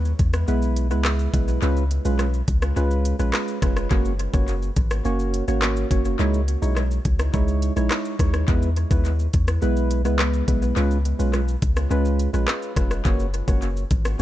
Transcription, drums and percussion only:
0.05 shaker medium
0.19 kick loud
0.19 closed hi-hat medium
0.19 shaker medium
0.33 cross-stick loud
0.33 shaker medium
0.48 shaker medium
0.62 shaker medium
0.76 closed hi-hat medium
0.76 shaker medium
0.91 shaker medium
1.05 cross-stick loud
1.05 clap loud
1.05 shaker medium
1.19 shaker medium
1.34 kick loud
1.34 closed hi-hat medium
1.34 shaker medium
1.48 shaker medium
1.62 shaker medium
1.77 shaker medium
1.91 closed hi-hat medium
1.91 shaker medium
2.05 shaker medium
2.19 cross-stick loud
2.19 shaker medium
2.34 shaker medium
2.48 kick loud
2.48 closed hi-hat medium
2.48 shaker medium
2.62 cross-stick loud
2.62 shaker medium
2.76 shaker medium
2.91 shaker medium
3.05 closed hi-hat medium
3.05 shaker medium
3.19 shaker medium
3.33 cross-stick loud
3.33 clap loud
3.33 shaker medium
3.48 shaker medium
3.62 kick loud
3.62 cross-stick loud
3.62 closed hi-hat medium
3.62 shaker medium
3.77 cross-stick medium
3.77 shaker medium
3.91 kick loud
3.91 shaker medium
4.05 shaker medium
4.19 closed hi-hat medium
4.19 shaker soft
4.34 kick loud
4.34 shaker medium
4.48 shaker medium
4.62 shaker medium
4.76 kick loud
4.76 closed hi-hat medium
4.76 shaker medium
4.91 cross-stick loud
4.91 shaker medium
5.05 shaker medium
5.19 shaker medium
5.34 closed hi-hat medium
5.34 shaker medium
5.48 shaker medium
5.62 cross-stick loud
5.62 clap loud
5.62 shaker medium
5.76 shaker medium
5.91 kick loud
5.91 closed hi-hat medium
5.91 shaker medium
6.05 shaker medium
6.19 shaker medium
6.34 shaker medium
6.48 closed hi-hat medium
6.48 shaker soft
6.62 shaker medium
6.76 cross-stick loud
6.76 shaker medium
6.91 shaker medium
7.05 kick loud
7.05 closed hi-hat medium
7.05 shaker medium
7.19 cross-stick loud
7.19 shaker medium
7.34 kick loud
7.34 shaker medium
7.48 shaker medium
7.62 closed hi-hat medium
7.62 shaker medium
7.77 shaker medium
7.91 cross-stick loud
7.91 clap loud
7.91 shaker medium
8.05 shaker medium
8.19 kick loud
8.19 cross-stick medium
8.19 closed hi-hat medium
8.19 shaker medium
8.34 cross-stick loud
8.34 shaker medium
8.48 kick loud
8.48 shaker medium
8.62 shaker medium
8.76 closed hi-hat medium
8.76 shaker soft
8.91 kick loud
8.91 shaker medium
9.05 shaker medium
9.19 shaker medium
9.33 kick loud
9.33 closed hi-hat medium
9.33 shaker medium
9.48 cross-stick loud
9.48 shaker medium
9.62 shaker medium
9.76 shaker medium
9.91 closed hi-hat medium
9.91 shaker medium
10.05 shaker medium
10.19 cross-stick loud
10.19 clap loud
10.19 shaker medium
10.34 shaker medium
10.48 kick loud
10.48 closed hi-hat medium
10.48 shaker medium
10.62 shaker medium
10.77 shaker medium
10.91 shaker medium
11.05 closed hi-hat medium
11.05 shaker soft
11.20 shaker medium
11.33 cross-stick medium
11.33 shaker medium
11.48 shaker medium
11.62 kick loud
11.62 closed hi-hat medium
11.62 shaker medium
11.76 cross-stick loud
11.76 shaker medium
11.91 shaker medium
12.05 shaker medium
12.19 closed hi-hat medium
12.19 shaker medium
12.34 shaker medium
12.48 cross-stick loud
12.48 clap loud
12.48 shaker medium
12.62 shaker medium
12.76 kick loud
12.76 cross-stick medium
12.76 closed hi-hat medium
12.76 shaker medium
12.91 cross-stick medium
12.91 shaker medium
13.05 kick loud
13.05 shaker medium
13.20 shaker medium
13.34 closed hi-hat medium
13.34 shaker medium
13.48 kick loud
13.48 shaker medium
13.62 shaker medium
13.77 shaker medium
13.91 kick loud
13.91 closed hi-hat medium
13.91 shaker medium
14.05 cross-stick loud
14.05 shaker medium

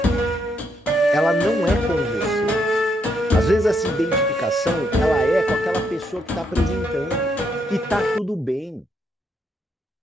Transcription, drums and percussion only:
0.04 riq medium
0.04 frame drum loud
0.04 tombak dum medium
0.18 riq soft
0.33 tombak ka soft
0.58 riq soft
0.58 frame drum medium
0.86 riq soft
0.86 tombak tek medium
0.86 frame drum medium
1.14 riq soft
1.14 tombak ka soft
1.40 riq soft
1.40 tombak tek medium
1.40 frame drum medium
1.67 riq medium
1.67 tombak dum medium
1.67 frame drum medium
1.81 riq soft
1.96 tombak ka soft
2.22 riq soft
2.22 tombak tek soft
2.22 frame drum medium
2.48 riq medium
2.48 tombak tek medium
2.48 frame drum medium
2.76 riq soft
2.76 tombak ka soft
3.04 riq medium
3.04 tombak tek medium
3.04 frame drum medium
3.30 riq medium
3.30 tombak dum loud
3.30 frame drum loud
3.45 riq soft
3.58 tombak ka soft
3.85 riq medium
3.85 tombak tek medium
3.85 frame drum medium
4.12 riq medium
4.12 tombak tek medium
4.12 frame drum medium
4.39 riq soft
4.39 tombak ka soft
4.67 riq medium
4.67 tombak tek medium
4.67 frame drum medium
4.93 riq medium
4.93 frame drum loud
4.93 tombak dum medium
5.08 tombak ka soft
5.21 riq soft
5.48 riq soft
5.48 tombak tek medium
5.48 frame drum medium
5.75 riq medium
5.75 tombak tek medium
5.75 frame drum medium
6.02 riq soft
6.02 tombak tek medium
6.16 tombak ka medium
6.29 riq medium
6.29 tombak tek medium
6.29 frame drum medium
6.44 tombak ka medium
6.55 riq medium
6.55 frame drum medium
6.55 tombak dum medium
6.69 riq soft
6.85 tombak ka soft
7.11 riq soft
7.11 tombak tek medium
7.11 frame drum medium
7.37 riq soft
7.37 tombak tek medium
7.37 frame drum medium
7.90 riq soft
7.90 tombak tek medium
7.90 frame drum medium

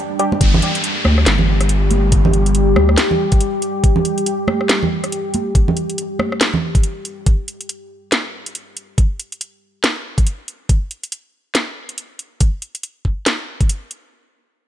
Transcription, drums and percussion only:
0.19 closed hi-hat medium
0.32 muted conga medium
0.32 high conga medium
0.41 kick loud
0.41 closed hi-hat medium
0.54 low conga loud
0.62 closed hi-hat medium
0.75 closed hi-hat medium
0.84 closed hi-hat medium
1.05 cross-stick medium
1.05 high conga medium
1.18 cross-stick medium
1.26 snare loud
1.26 closed hi-hat medium
1.38 low conga medium
1.61 cross-stick soft
1.61 closed hi-hat medium
1.69 closed hi-hat medium
1.91 closed hi-hat medium
1.91 high conga medium
2.12 kick loud
2.12 closed hi-hat medium
2.25 low conga loud
2.33 closed hi-hat medium
2.46 closed hi-hat soft
2.55 closed hi-hat medium
2.76 cross-stick medium
2.76 high conga medium
2.89 cross-stick soft
2.98 snare loud
2.98 closed hi-hat medium
3.11 low conga medium
3.32 kick loud
3.32 closed hi-hat medium
3.41 closed hi-hat medium
3.62 closed hi-hat medium
3.84 kick loud
3.84 closed hi-hat medium
3.96 low conga medium
4.05 closed hi-hat medium
4.18 closed hi-hat soft
4.26 closed hi-hat medium
4.48 cross-stick medium
4.48 high conga medium
4.61 cross-stick soft
4.69 snare loud
4.69 closed hi-hat medium
4.83 low conga medium
5.04 cross-stick soft
5.04 closed hi-hat medium
5.12 closed hi-hat medium
5.34 closed hi-hat medium
5.34 high conga medium
5.55 kick loud
5.55 closed hi-hat medium
5.68 low conga medium
5.77 closed hi-hat soft
5.90 closed hi-hat soft
5.98 closed hi-hat medium
6.19 cross-stick medium
6.19 high conga medium
6.32 cross-stick medium
6.41 snare loud
6.41 closed hi-hat medium
6.54 low conga medium
6.75 kick loud
6.75 closed hi-hat soft
6.83 closed hi-hat medium
7.05 closed hi-hat soft
7.26 kick loud
7.26 closed hi-hat medium
7.48 closed hi-hat soft
7.61 closed hi-hat soft
7.69 closed hi-hat medium
8.12 snare loud
8.12 closed hi-hat medium
8.46 closed hi-hat soft
8.55 closed hi-hat medium
8.77 closed hi-hat soft
8.98 kick loud
8.98 closed hi-hat medium
9.20 closed hi-hat medium
9.32 closed hi-hat soft
9.41 closed hi-hat medium
9.84 snare loud
9.84 closed hi-hat medium
10.18 kick medium
10.18 closed hi-hat soft
10.27 closed hi-hat medium
10.48 closed hi-hat soft
10.69 kick loud
10.69 closed hi-hat medium
10.91 closed hi-hat soft
11.03 closed hi-hat soft
11.12 closed hi-hat medium
11.55 snare loud
11.55 closed hi-hat medium
11.89 closed hi-hat soft
11.98 closed hi-hat medium
12.19 closed hi-hat medium
12.41 kick loud
12.41 closed hi-hat medium
12.62 closed hi-hat medium
12.75 closed hi-hat medium
12.83 closed hi-hat medium
13.05 kick medium
13.26 snare loud
13.26 closed hi-hat medium
13.61 kick medium
13.61 closed hi-hat medium
13.69 closed hi-hat medium
13.91 closed hi-hat soft

